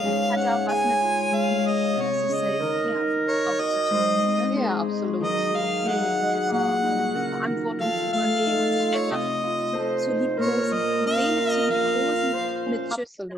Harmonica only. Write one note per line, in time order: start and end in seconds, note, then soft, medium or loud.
0.00 0.38 F5 medium
0.37 0.68 F#5 medium
0.69 1.37 G#5 medium
1.35 1.69 F5 medium
1.68 2.02 D#5 medium
2.01 2.35 C#5 medium
2.34 2.96 D#5 medium
3.28 3.62 C#5 medium
3.60 4.57 D#5 loud
5.24 5.58 D#5 medium
5.56 5.90 F5 medium
5.88 6.52 F#5 medium
6.53 7.45 F#5 medium
7.81 8.11 F5 medium
8.13 8.97 F5 medium
8.96 9.13 C#5 medium
9.12 10.08 D#5 medium
10.41 10.75 C#5 medium
10.73 11.05 D#5 medium
11.07 11.52 F5 loud
11.52 11.66 D#5 loud
11.70 12.63 F5 medium